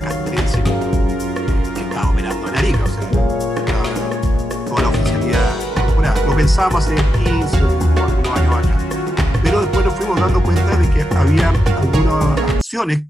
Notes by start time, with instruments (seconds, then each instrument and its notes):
Already playing: analog synth pad D#2 C#3 F#3 F5, grand piano D#3 D#4 F#4 C#5 F5
0.10 cross-stick, shaker
0.26 low bongo, shaker
0.38 kick, clap, high bongo, shaker
0.54 kick, cross-stick, mid tom, low bongo, shaker
0.63 analog synth pad F#2 F4 A#4, grand piano F#3 C#4 G#4, snare, mid tom, low conga, shaker
0.68 grand piano A#4 F5
0.81 high bongo, shaker
0.93 kick, low conga, shaker
1.09 shaker
1.20 shaker
1.36 cross-stick, shaker
1.48 kick, high bongo, shaker
1.64 shaker
1.76 low bongo, shaker
1.91 cross-stick, shaker
2.03 kick, low conga, shaker
2.19 shaker
2.31 cross-stick, shaker
2.46 low bongo, shaker
2.58 kick, clap, high bongo, shaker
2.74 kick, cross-stick, mid tom, low bongo, shaker
2.86 cross-stick, mid tom, low conga, shaker
3.01 high bongo, shaker
3.10 grand piano A#2 A#3 G#4, analog synth pad A#2 G#3 C#5, kick, low conga, shaker
3.15 grand piano C#5 F5
3.29 shaker
3.40 shaker
3.56 cross-stick, low bongo, shaker
3.68 kick, clap, high bongo, shaker
3.84 snare, shaker
3.96 low bongo, shaker
4.12 cross-stick, shaker
4.23 kick, low conga, shaker
4.39 shaker
4.51 cross-stick, high bongo, shaker
4.66 low bongo, shaker
4.77 analog synth pad D#2 C#3 G4 E5, grand piano D#3 A#3 G4 C#5 E5, kick, clap, high bongo, shaker
4.94 kick, cross-stick, snare, mid tom, low bongo, shaker
5.06 snare, mid tom, low conga, shaker
5.21 high bongo, shaker
5.33 analog synth pad G#3 F#4 A#4 B4, synth pluck A#4 B4 F#5, kick, crash, low conga, shaker
5.49 shaker
5.60 shaker
5.76 log drum bass G#1, synth pluck A#4 B4 F#5, cross-stick, low bongo, shaker
5.88 kick, high bongo, shaker
6.04 log drum bass F#1, shaker
6.15 synth pluck A#4 B4 F#5, low bongo, shaker
6.32 log drum bass F#1, cross-stick, shaker
6.43 kick, low conga, shaker
6.59 shaker
6.71 log drum bass G#1, cross-stick, shaker
6.87 low bongo, shaker
6.98 log drum bass G#1, kick, clap, high bongo, shaker
7.14 kick, cross-stick, mid tom, low bongo, shaker
7.25 log drum bass B1, synth pluck A#4 B4 F#5, cross-stick, mid tom, low conga, shaker
7.41 high bongo, shaker
7.53 log drum bass D#2, analog synth pad D#3 C#4 F4 F#4, synth pluck F#4 C#5 F5, kick, low conga, shaker
7.69 shaker
7.80 log drum bass D#2, shaker
7.96 synth pluck F#4 C#5 F5, cross-stick, low bongo, shaker
8.08 kick, high bongo, shaker
8.24 snare, shaker
8.36 log drum bass D#2, synth pluck F#4 C#5 F5, low bongo, shaker
8.52 cross-stick, shaker
8.63 kick, low conga, shaker
8.79 shaker
8.91 cross-stick, shaker
9.07 low bongo, shaker
9.18 log drum bass C#2, kick, clap, high bongo, shaker
9.34 kick, cross-stick, mid tom, low bongo, shaker
9.46 log drum bass F#2, analog synth pad F#3 A#4, synth pluck F#4 A#4 F5, snare, mid tom, low conga, shaker
9.62 high bongo, shaker
9.73 synth pluck F#4 A#4 F5, kick, low conga, shaker
9.90 shaker
10.01 shaker
10.17 log drum bass F#2, synth pluck F#4 A#4 F5, cross-stick, low bongo, shaker
10.29 kick, high bongo, shaker
10.45 log drum bass F2, shaker
10.56 synth pluck F#4 A#4 F5, low bongo, shaker
10.72 log drum bass D#2, cross-stick, shaker
10.83 kick, low conga, shaker
10.99 shaker
11.11 log drum bass F2, cross-stick, shaker
11.27 low bongo, shaker
11.39 log drum bass F2, kick, clap, high bongo, shaker
11.54 kick, cross-stick, mid tom, low bongo, shaker
11.66 log drum bass F#2, synth pluck F#4 A#4 F5, cross-stick, mid tom, low conga, shaker
11.82 high bongo, shaker
11.93 log drum bass A#1, analog synth pad G#3 A#3 C#4, synth pluck G#4 A#4 C#5, kick, low conga, shaker
12.10 shaker
12.21 log drum bass A#1, shaker
12.37 synth pluck G#4 A#4 C#5, cross-stick, low bongo, shaker
12.49 kick, clap, high bongo, shaker